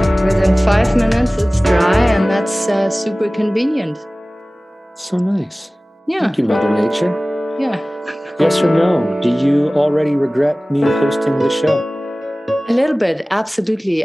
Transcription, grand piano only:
X:1
M:4/4
L:1/8
Q:1/4=111
K:Bm
V:1 name="Grand piano"
[F,DEA]4- [F,DEA] z [F,DEA]2 | [A,CEB]8- | [A,CEB]8 | [A,DGB]6- [A,DGB] [F,DEA]- |
[F,DEA]8 | [A,CEB]8 |]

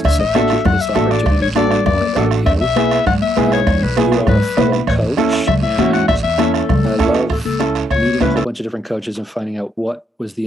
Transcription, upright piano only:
X:1
M:4/4
L:1/8
Q:1/4=198
K:A
V:1 name="Upright piano"
z2 [DFA] z3 [DFA] z | z2 [DFA] z3 [DFA] z | z2 [B,EG] z3 [B,EG] z | z2 [B,EG] z3 [B,EB] z |
z2 [CEA] z3 [CEF] z | z2 [CEA] z3 [CEA] z | z2 [CEA] z3 [CEB] z |]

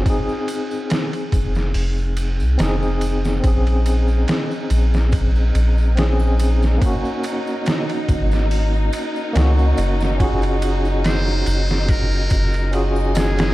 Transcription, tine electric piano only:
X:1
M:4/4
L:1/8
Q:"Swing 16ths" 1/4=71
K:Bbm
V:1 name="Tine electric piano"
[CEA]6 [CEA]2 | [CDA]6 [CDA]2 | [B,DG]6 [B,DG]2 | [DFGA]6 [DFGA]2 |]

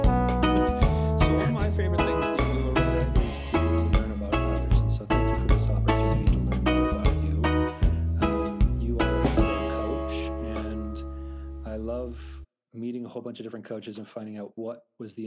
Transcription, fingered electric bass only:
X:1
M:4/4
L:1/16
Q:"Swing 16ths" 1/4=77
K:C#m
V:1 name="Fingered electric bass" clef=bass
B,,,3 C,, D,,3 z E,,2 C,, z B,,,2 B,,,2 | C,,2 E,,2 C,,2 B,,,2 A,,, z A,,, B,,, A,,,4 | B,,,3 C,, D,,3 z E,,2 C,, z B,,,2 B,,,2 | C,,16 |]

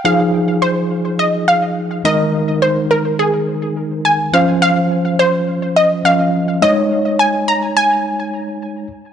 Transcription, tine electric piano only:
X:1
M:4/4
L:1/8
Q:1/4=105
K:Fm
V:1 name="Tine electric piano"
[F,EA]6- [F,EA] [E,A,EB]- | [E,A,EB]6- [E,A,EB] [F,Dc]- | [F,Dc]4- [F,Dc] [F,De]2 [A,Ed]- | [A,Ed]6- [A,Ed] z |]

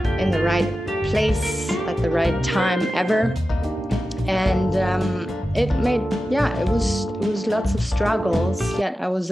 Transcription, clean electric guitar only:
X:1
M:4/4
L:1/16
Q:1/4=109
K:Gm
V:1 name="Clean electric guitar"
[G,,F,B,D] z4 z [G,,F,B,D] z2 [G,,F,B,D] z2 [G,,F,B,D] z2 [F,B,D] | [C,G,B,E] z4 z [C,G,B,E] z2 [C,G,B,E] z2 [C,G,B,E] z2 [G,B,E] | [G,,F,B,D] z4 z [G,,F,B,D] z2 [G,,F,B,D] z2 [G,,F,B,D] z2 [F,B,D] | z6 [G,,F,B,D] z2 [G,,F,B,D] z2 [G,,F,B,D] z2 [F,B,D] |]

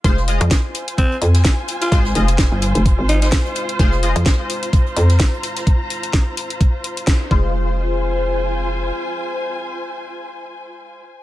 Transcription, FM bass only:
X:1
M:4/4
L:1/16
Q:"Swing 16ths" 1/4=128
K:Fm
V:1 name="FM bass" clef=bass
F,,,3 z6 z F,,2 z4 | z2 F,,,3 z2 F,,,2 A,,,3 z4 | F,,,3 z6 z F,,2 z4 | z12 z2 F,,,2- |
F,,,12 z4 | z16 |]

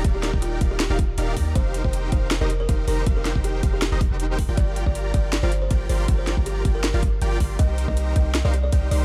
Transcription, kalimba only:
X:1
M:4/4
L:1/16
Q:"Swing 16ths" 1/4=159
K:Gphr
V:1 name="Kalimba"
z G2 z F2 z G8 z | c2 z c2 z c2 z B z B2 z B2 | z B2 z G2 z G8 z | d2 z d2 z d2 z c z c2 z c2 |
z c2 z G2 z B8 z | e2 z e2 z e2 z d z d2 z d2 |]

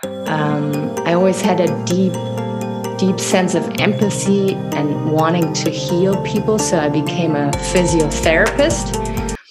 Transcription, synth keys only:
X:1
M:4/4
L:1/8
Q:1/4=128
K:Gm
V:1 name="Synth keys"
G, A, B,2 G G, A, B, | G,2 B,2 G G, A, B, | C, E, G,2 E C, E, G, | D, F, A,2 D D, F, A, |
G, A, B,2 G G, A, B, |]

